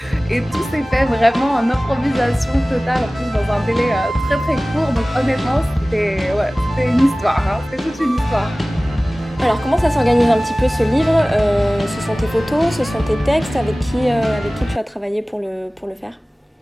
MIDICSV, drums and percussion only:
0, 0, Header, 1, 2, 480
1, 0, Start_track
1, 0, Key_signature, 0, "minor"
1, 0, Tempo, 402685
1, 136, Time_signature, 4, 2, 24, 8
1, 17600, End_track
2, 0, Start_track
2, 0, Title_t, "Drums"
2, 151, Note_on_c, 9, 36, 107
2, 157, Note_on_c, 9, 46, 82
2, 271, Note_off_c, 9, 36, 0
2, 276, Note_off_c, 9, 46, 0
2, 392, Note_on_c, 9, 46, 59
2, 511, Note_off_c, 9, 46, 0
2, 633, Note_on_c, 9, 46, 86
2, 651, Note_on_c, 9, 38, 120
2, 752, Note_off_c, 9, 46, 0
2, 770, Note_off_c, 9, 38, 0
2, 864, Note_on_c, 9, 46, 54
2, 983, Note_off_c, 9, 46, 0
2, 1104, Note_on_c, 9, 46, 81
2, 1107, Note_on_c, 9, 36, 101
2, 1223, Note_off_c, 9, 46, 0
2, 1226, Note_off_c, 9, 36, 0
2, 1352, Note_on_c, 9, 46, 57
2, 1471, Note_off_c, 9, 46, 0
2, 1587, Note_on_c, 9, 46, 75
2, 1604, Note_on_c, 9, 38, 117
2, 1706, Note_off_c, 9, 46, 0
2, 1724, Note_off_c, 9, 38, 0
2, 1831, Note_on_c, 9, 46, 58
2, 1950, Note_off_c, 9, 46, 0
2, 2068, Note_on_c, 9, 49, 96
2, 2069, Note_on_c, 9, 36, 103
2, 2187, Note_off_c, 9, 49, 0
2, 2189, Note_off_c, 9, 36, 0
2, 2307, Note_on_c, 9, 46, 60
2, 2427, Note_off_c, 9, 46, 0
2, 2546, Note_on_c, 9, 46, 74
2, 2564, Note_on_c, 9, 38, 111
2, 2665, Note_off_c, 9, 46, 0
2, 2683, Note_off_c, 9, 38, 0
2, 2794, Note_on_c, 9, 36, 103
2, 2798, Note_on_c, 9, 46, 50
2, 2913, Note_off_c, 9, 36, 0
2, 2917, Note_off_c, 9, 46, 0
2, 3034, Note_on_c, 9, 36, 110
2, 3035, Note_on_c, 9, 46, 73
2, 3154, Note_off_c, 9, 36, 0
2, 3154, Note_off_c, 9, 46, 0
2, 3176, Note_on_c, 9, 38, 36
2, 3271, Note_on_c, 9, 46, 56
2, 3295, Note_off_c, 9, 38, 0
2, 3390, Note_off_c, 9, 46, 0
2, 3504, Note_on_c, 9, 46, 83
2, 3522, Note_on_c, 9, 38, 113
2, 3623, Note_off_c, 9, 46, 0
2, 3641, Note_off_c, 9, 38, 0
2, 3752, Note_on_c, 9, 46, 62
2, 3871, Note_off_c, 9, 46, 0
2, 3995, Note_on_c, 9, 36, 104
2, 4002, Note_on_c, 9, 46, 74
2, 4114, Note_off_c, 9, 36, 0
2, 4121, Note_off_c, 9, 46, 0
2, 4242, Note_on_c, 9, 46, 61
2, 4361, Note_off_c, 9, 46, 0
2, 4465, Note_on_c, 9, 46, 81
2, 4483, Note_on_c, 9, 38, 121
2, 4584, Note_off_c, 9, 46, 0
2, 4602, Note_off_c, 9, 38, 0
2, 4714, Note_on_c, 9, 46, 65
2, 4833, Note_off_c, 9, 46, 0
2, 4949, Note_on_c, 9, 46, 87
2, 4950, Note_on_c, 9, 36, 103
2, 5068, Note_off_c, 9, 46, 0
2, 5069, Note_off_c, 9, 36, 0
2, 5194, Note_on_c, 9, 46, 61
2, 5313, Note_off_c, 9, 46, 0
2, 5435, Note_on_c, 9, 46, 78
2, 5453, Note_on_c, 9, 38, 115
2, 5555, Note_off_c, 9, 46, 0
2, 5572, Note_off_c, 9, 38, 0
2, 5675, Note_on_c, 9, 46, 63
2, 5794, Note_off_c, 9, 46, 0
2, 5909, Note_on_c, 9, 36, 105
2, 5909, Note_on_c, 9, 49, 92
2, 6028, Note_off_c, 9, 36, 0
2, 6028, Note_off_c, 9, 49, 0
2, 6162, Note_on_c, 9, 46, 55
2, 6281, Note_off_c, 9, 46, 0
2, 6398, Note_on_c, 9, 46, 81
2, 6416, Note_on_c, 9, 38, 110
2, 6517, Note_off_c, 9, 46, 0
2, 6535, Note_off_c, 9, 38, 0
2, 6633, Note_on_c, 9, 36, 97
2, 6641, Note_on_c, 9, 46, 58
2, 6752, Note_off_c, 9, 36, 0
2, 6760, Note_off_c, 9, 46, 0
2, 6875, Note_on_c, 9, 36, 100
2, 6882, Note_on_c, 9, 46, 70
2, 6994, Note_off_c, 9, 36, 0
2, 7001, Note_off_c, 9, 46, 0
2, 7027, Note_on_c, 9, 38, 35
2, 7118, Note_on_c, 9, 46, 56
2, 7147, Note_off_c, 9, 38, 0
2, 7237, Note_off_c, 9, 46, 0
2, 7357, Note_on_c, 9, 46, 78
2, 7375, Note_on_c, 9, 38, 118
2, 7476, Note_off_c, 9, 46, 0
2, 7494, Note_off_c, 9, 38, 0
2, 7603, Note_on_c, 9, 46, 60
2, 7722, Note_off_c, 9, 46, 0
2, 7836, Note_on_c, 9, 36, 98
2, 7840, Note_on_c, 9, 46, 81
2, 7955, Note_off_c, 9, 36, 0
2, 7959, Note_off_c, 9, 46, 0
2, 8083, Note_on_c, 9, 46, 61
2, 8202, Note_off_c, 9, 46, 0
2, 8312, Note_on_c, 9, 46, 85
2, 8330, Note_on_c, 9, 38, 116
2, 8431, Note_off_c, 9, 46, 0
2, 8449, Note_off_c, 9, 38, 0
2, 8556, Note_on_c, 9, 46, 58
2, 8675, Note_off_c, 9, 46, 0
2, 8793, Note_on_c, 9, 36, 109
2, 8793, Note_on_c, 9, 46, 83
2, 8913, Note_off_c, 9, 36, 0
2, 8913, Note_off_c, 9, 46, 0
2, 9029, Note_on_c, 9, 46, 57
2, 9149, Note_off_c, 9, 46, 0
2, 9264, Note_on_c, 9, 46, 85
2, 9282, Note_on_c, 9, 38, 117
2, 9384, Note_off_c, 9, 46, 0
2, 9401, Note_off_c, 9, 38, 0
2, 9517, Note_on_c, 9, 46, 63
2, 9636, Note_off_c, 9, 46, 0
2, 9748, Note_on_c, 9, 49, 92
2, 9751, Note_on_c, 9, 36, 96
2, 9867, Note_off_c, 9, 49, 0
2, 9870, Note_off_c, 9, 36, 0
2, 9994, Note_on_c, 9, 46, 58
2, 10113, Note_off_c, 9, 46, 0
2, 10231, Note_on_c, 9, 46, 84
2, 10249, Note_on_c, 9, 38, 124
2, 10350, Note_off_c, 9, 46, 0
2, 10368, Note_off_c, 9, 38, 0
2, 10464, Note_on_c, 9, 46, 51
2, 10468, Note_on_c, 9, 36, 93
2, 10583, Note_off_c, 9, 46, 0
2, 10587, Note_off_c, 9, 36, 0
2, 10700, Note_on_c, 9, 46, 77
2, 10706, Note_on_c, 9, 36, 99
2, 10819, Note_off_c, 9, 46, 0
2, 10825, Note_off_c, 9, 36, 0
2, 10849, Note_on_c, 9, 38, 38
2, 10938, Note_on_c, 9, 46, 52
2, 10968, Note_off_c, 9, 38, 0
2, 11057, Note_off_c, 9, 46, 0
2, 11184, Note_on_c, 9, 46, 81
2, 11202, Note_on_c, 9, 38, 105
2, 11303, Note_off_c, 9, 46, 0
2, 11321, Note_off_c, 9, 38, 0
2, 11425, Note_on_c, 9, 46, 60
2, 11544, Note_off_c, 9, 46, 0
2, 11662, Note_on_c, 9, 36, 109
2, 11665, Note_on_c, 9, 46, 81
2, 11781, Note_off_c, 9, 36, 0
2, 11784, Note_off_c, 9, 46, 0
2, 11905, Note_on_c, 9, 46, 63
2, 12024, Note_off_c, 9, 46, 0
2, 12145, Note_on_c, 9, 46, 91
2, 12163, Note_on_c, 9, 38, 113
2, 12264, Note_off_c, 9, 46, 0
2, 12282, Note_off_c, 9, 38, 0
2, 12389, Note_on_c, 9, 46, 57
2, 12508, Note_off_c, 9, 46, 0
2, 12619, Note_on_c, 9, 36, 96
2, 12633, Note_on_c, 9, 46, 85
2, 12738, Note_off_c, 9, 36, 0
2, 12752, Note_off_c, 9, 46, 0
2, 12863, Note_on_c, 9, 46, 64
2, 12982, Note_off_c, 9, 46, 0
2, 13121, Note_on_c, 9, 38, 68
2, 13240, Note_off_c, 9, 38, 0
2, 13338, Note_on_c, 9, 45, 91
2, 13457, Note_off_c, 9, 45, 0
2, 13458, Note_on_c, 9, 43, 93
2, 13574, Note_on_c, 9, 49, 92
2, 13575, Note_on_c, 9, 36, 103
2, 13577, Note_off_c, 9, 43, 0
2, 13693, Note_off_c, 9, 49, 0
2, 13694, Note_off_c, 9, 36, 0
2, 13813, Note_on_c, 9, 36, 73
2, 13813, Note_on_c, 9, 46, 48
2, 13932, Note_off_c, 9, 36, 0
2, 13933, Note_off_c, 9, 46, 0
2, 14047, Note_on_c, 9, 46, 71
2, 14065, Note_on_c, 9, 38, 114
2, 14166, Note_off_c, 9, 46, 0
2, 14184, Note_off_c, 9, 38, 0
2, 14286, Note_on_c, 9, 46, 46
2, 14405, Note_off_c, 9, 46, 0
2, 14531, Note_on_c, 9, 36, 100
2, 14533, Note_on_c, 9, 46, 67
2, 14650, Note_off_c, 9, 36, 0
2, 14652, Note_off_c, 9, 46, 0
2, 14781, Note_on_c, 9, 46, 47
2, 14900, Note_off_c, 9, 46, 0
2, 15012, Note_on_c, 9, 46, 73
2, 15030, Note_on_c, 9, 38, 101
2, 15131, Note_off_c, 9, 46, 0
2, 15149, Note_off_c, 9, 38, 0
2, 15259, Note_on_c, 9, 46, 52
2, 15378, Note_off_c, 9, 46, 0
2, 15495, Note_on_c, 9, 36, 108
2, 15499, Note_on_c, 9, 46, 69
2, 15614, Note_off_c, 9, 36, 0
2, 15618, Note_off_c, 9, 46, 0
2, 15737, Note_on_c, 9, 36, 74
2, 15742, Note_on_c, 9, 46, 51
2, 15856, Note_off_c, 9, 36, 0
2, 15861, Note_off_c, 9, 46, 0
2, 15978, Note_on_c, 9, 46, 70
2, 15996, Note_on_c, 9, 38, 110
2, 16098, Note_off_c, 9, 46, 0
2, 16115, Note_off_c, 9, 38, 0
2, 16223, Note_on_c, 9, 46, 53
2, 16342, Note_off_c, 9, 46, 0
2, 16451, Note_on_c, 9, 46, 72
2, 16456, Note_on_c, 9, 36, 106
2, 16570, Note_off_c, 9, 46, 0
2, 16575, Note_off_c, 9, 36, 0
2, 16707, Note_on_c, 9, 46, 54
2, 16826, Note_off_c, 9, 46, 0
2, 16942, Note_on_c, 9, 46, 80
2, 16959, Note_on_c, 9, 38, 106
2, 17061, Note_off_c, 9, 46, 0
2, 17079, Note_off_c, 9, 38, 0
2, 17186, Note_on_c, 9, 46, 55
2, 17305, Note_off_c, 9, 46, 0
2, 17417, Note_on_c, 9, 36, 103
2, 17417, Note_on_c, 9, 46, 75
2, 17536, Note_off_c, 9, 36, 0
2, 17536, Note_off_c, 9, 46, 0
2, 17600, End_track
0, 0, End_of_file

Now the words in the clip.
Et tout s'est fait vraiment en improvisation totale, en plus dans un délai euh, très très court. Donc honnêtement, c'était c'était une histoire. Hein. C'était toute une histoire. Alors, comment ça s'organise un petit peu ce livre euh, Ce sont tes photos, ce sont tes textes Avec qui, avec qui tu as travaillé pour le, pour le faire?